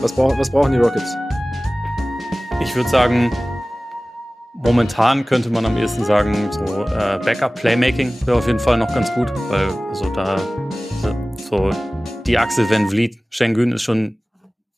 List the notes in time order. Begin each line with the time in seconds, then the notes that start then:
Already playing: G#3 C#4 F4 A#4
0.16 F1 G#3 A#3 C#4 F4, muted clean electric guitar stroke, closed hi-hat
0.29 F#1 G#5, kick, closed hi-hat, muted conga
0.63 F#1 F3 G#3 A#3 C#4 F4 A#4 F#5, kick, closed hi-hat, muted conga
0.83 closed hi-hat
0.97 G#3 C#4 A#4, snare, closed hi-hat, high conga
1.31 F1 G#5, kick, closed hi-hat, low conga
1.51 muted clean electric guitar stroke, snare
1.64 G#1 A#5, kick, closed hi-hat, muted conga
1.84 muted clean electric guitar stroke
1.97 G#3 A#3 C#4 F4 A#4, kick, closed hi-hat, muted conga
2.19 muted clean electric guitar stroke, snare
2.32 muted picked electric bass stroke, muted clean electric guitar stroke, snare, closed hi-hat, high conga
2.51 F1 G#3 A#3 C#4 F4, muted clean electric guitar stroke, kick, snare
2.65 open hi-hat, high conga
2.84 F1 G#3 A3 C#4 F4 A#4
2.91 A#3
2.98 F#1 G#3 C#4 F4 A#4, kick, snare, crash
3.05 A#3
3.31 F#1 G#3 C#4 F4 A#4, kick, snare
3.38 A#3
4.64 F#1 G#3 A#3 C#4 F4 A#4, kick, snare, crash
5.00 snare
5.33 snare
5.54 snare
5.65 A#1 G#3 C4 C#4 F4 C5, kick, crash, muted conga
5.99 G#4, muted clean electric guitar stroke, closed hi-hat, muted conga
6.19 C#2 G#3 C#4 F4 C5, kick, closed hi-hat
6.32 G#3 C4 C#4 F4 C5, snare, closed hi-hat, high conga
6.52 D#2, muted clean electric guitar stroke
6.65 G#3 C#4 F4 C#5 D#5, closed hi-hat
6.86 F2, muted clean electric guitar stroke, kick, snare
7.00 G#3 C4 C#4 F4, muted clean electric guitar stroke, closed hi-hat, muted conga
7.20 G#3 C#4 F4 C5, snare
7.34 muted clean electric guitar stroke, closed hi-hat, muted conga
7.54 muted clean electric guitar stroke, snare
7.66 G#3 C4 C#4 F4 C5, snare, closed hi-hat, high conga
7.88 A#2, kick, snare
8.00 muted clean electric guitar stroke, open hi-hat, high conga
8.21 C2, muted clean electric guitar stroke, kick
8.34 C#2 G#3 A#3 C#4 D#4 F4 A#4 C#5, kick, closed hi-hat, muted conga
8.55 muted clean electric guitar stroke
8.68 F5, muted clean electric guitar stroke, kick, closed hi-hat
8.89 D#2 G#3 C#4 F4 C5 F5, snare, closed hi-hat
9.01 G#3 A#3 D#4 F4, snare, closed hi-hat, high conga
9.22 C#2 C#5, muted clean electric guitar stroke
9.35 G#3 C#4 F4 A#4, open hi-hat, low conga
9.55 C#2, muted clean electric guitar stroke, snare, low conga
9.69 G#3 A#3 D#4 F4 G#4, muted clean electric guitar stroke, closed hi-hat, muted conga
9.89 muted clean electric guitar stroke
10.03 G#3 C#4 F4 A#4, kick, closed hi-hat, muted conga
10.24 A#4, muted clean electric guitar stroke, snare
10.35 G#3 A#3 D#4 G#4, muted clean electric guitar stroke, snare, closed hi-hat, high conga
10.57 C#3, muted clean electric guitar stroke
10.70 G#3 C#4 F4 C5, open hi-hat, high conga
10.90 A1 G#3 C#4 F4 A#4
11.03 A#1 G#3 C4 C#4 F4 C5, kick, closed hi-hat, muted conga
11.38 muted clean electric guitar stroke, closed hi-hat, muted conga
11.57 C#2 G#3 C#4 F4 C5, kick
11.71 G#3 C4 C#4 F4 C5, snare, closed hi-hat, high conga
11.91 D#2, muted clean electric guitar stroke
12.04 G#3 C#4 F4 C#5, closed hi-hat
12.25 F2, muted clean electric guitar stroke, kick, snare
12.37 G#3 C4 C#4 F4 A#5, muted clean electric guitar stroke, closed hi-hat, muted conga
12.59 G#3 C#4 F4 C5
12.72 muted clean electric guitar stroke, closed hi-hat, muted conga